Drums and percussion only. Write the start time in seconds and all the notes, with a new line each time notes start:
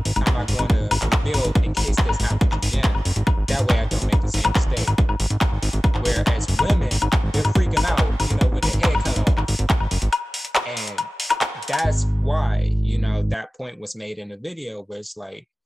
0.05 open hi-hat
0.16 closed hi-hat, high woodblock
0.27 kick, clap, closed hi-hat
0.48 open hi-hat
0.59 closed hi-hat, high woodblock
0.70 kick, closed hi-hat
0.91 open hi-hat, high woodblock
1.02 clap, closed hi-hat
1.12 kick, clap, closed hi-hat
1.34 open hi-hat, high woodblock
1.45 closed hi-hat
1.55 kick, closed hi-hat
1.77 open hi-hat, high woodblock
1.88 closed hi-hat
1.98 kick, clap, closed hi-hat
2.09 high woodblock
2.20 open hi-hat
2.30 closed hi-hat
2.41 kick, closed hi-hat
2.52 clap, high woodblock
2.62 open hi-hat
2.73 closed hi-hat
2.84 kick, clap, closed hi-hat
2.95 high woodblock
3.05 open hi-hat
3.16 closed hi-hat
3.27 kick, closed hi-hat, high woodblock
3.48 open hi-hat
3.59 closed hi-hat
3.70 kick, clap, closed hi-hat, high woodblock
3.91 open hi-hat
4.02 closed hi-hat
4.12 kick, closed hi-hat, high woodblock
4.34 open hi-hat
4.45 clap, closed hi-hat, high woodblock
4.55 kick, clap, closed hi-hat
4.77 open hi-hat
4.87 closed hi-hat, high woodblock
4.98 kick, closed hi-hat
5.09 high woodblock
5.20 open hi-hat
5.30 closed hi-hat
5.41 kick, clap, closed hi-hat, high woodblock
5.62 open hi-hat
5.73 closed hi-hat
5.84 kick, closed hi-hat, high woodblock
5.95 clap
6.05 open hi-hat
6.16 closed hi-hat
6.27 kick, clap, closed hi-hat, high woodblock
6.48 open hi-hat
6.59 closed hi-hat, high woodblock
6.70 kick, closed hi-hat
6.91 open hi-hat
7.02 closed hi-hat, high woodblock
7.13 kick, clap, closed hi-hat
7.34 open hi-hat
7.45 closed hi-hat, high woodblock
7.55 kick, closed hi-hat
7.77 open hi-hat, high woodblock
7.88 clap, closed hi-hat
7.98 kick, clap, closed hi-hat
8.20 open hi-hat, high woodblock
8.30 closed hi-hat
8.41 kick, closed hi-hat
8.63 open hi-hat, high woodblock
8.73 closed hi-hat
8.84 kick, clap, closed hi-hat
8.95 high woodblock
9.05 open hi-hat
9.16 closed hi-hat
9.27 kick, closed hi-hat
9.38 clap, high woodblock
9.48 open hi-hat
9.59 closed hi-hat
9.70 kick, clap, closed hi-hat
9.80 high woodblock
9.91 open hi-hat
10.02 closed hi-hat
10.13 closed hi-hat, high woodblock
10.34 open hi-hat
10.45 closed hi-hat
10.55 clap, closed hi-hat, high woodblock
10.77 open hi-hat
10.87 closed hi-hat
10.98 closed hi-hat, high woodblock
11.20 open hi-hat
11.30 clap, closed hi-hat, high woodblock
11.41 clap, closed hi-hat
11.63 closed hi-hat
11.68 closed hi-hat
11.73 closed hi-hat, high woodblock
11.79 closed hi-hat